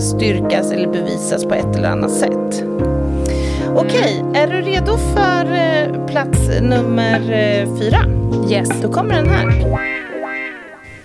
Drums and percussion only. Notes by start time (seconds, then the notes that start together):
6.33 kick, closed hi-hat
6.76 closed hi-hat, shaker
7.14 cross-stick, closed hi-hat
7.53 shaker
7.92 kick, closed hi-hat
8.33 shaker
8.71 cross-stick, closed hi-hat
9.13 shaker
9.49 kick, closed hi-hat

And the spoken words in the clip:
styrkas eller bevisas på ett eller annat sätt. Okej, är du redo för eh, plats nummer fyra? Yes. Då kommer den här.